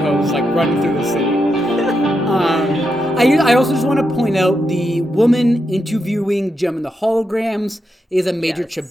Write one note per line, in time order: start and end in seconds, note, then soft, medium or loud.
0.00 0.27 G2 medium
0.00 0.27 D3 medium
0.00 0.25 F3 medium
0.00 0.25 A#3 medium
0.00 0.26 D4 medium
0.00 0.27 G4 loud
0.26 0.61 F3 medium
0.26 0.62 A#3 medium
0.26 0.62 D4 medium
0.26 0.62 G4 medium
0.62 0.97 G2 medium
0.62 0.98 D3 medium
0.62 0.97 F3 medium
0.62 0.97 A#3 medium
0.62 0.98 D4 medium
0.62 0.98 G4 medium
0.98 1.17 F3 medium
0.98 1.18 A#3 medium
0.98 1.17 D4 medium
0.98 1.16 G4 medium
1.17 1.54 F3 soft
1.17 1.54 A#3 soft
1.17 1.53 D4 medium
1.17 1.52 G4 medium
1.54 1.67 F3 soft
1.54 1.68 A#3 soft
1.54 1.68 D4 medium
1.54 1.69 G4 soft
1.68 1.88 F3 medium
1.68 1.88 A#3 medium
1.68 1.88 D4 medium
1.68 1.86 G4 medium
1.88 2.03 F3 soft
1.88 2.04 A#3 soft
1.88 2.03 D4 soft
1.88 2.04 G4 medium
2.04 2.39 G2 medium
2.04 2.39 D3 medium
2.04 2.39 F3 medium
2.04 2.39 A#3 medium
2.04 2.40 D4 medium
2.04 2.40 G4 medium
2.40 2.73 F3 medium
2.40 2.75 A#3 soft
2.40 2.76 D4 medium
2.40 2.76 G4 medium
2.70 6.20 D#3 medium
2.75 6.25 F3 medium
2.75 6.28 C4 medium
2.82 6.32 D#4 medium
2.82 6.36 G4 medium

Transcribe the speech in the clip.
hoes like running through the city. Um, I I also just want to point out the woman interviewing Jem and the Holograms is a major Yes.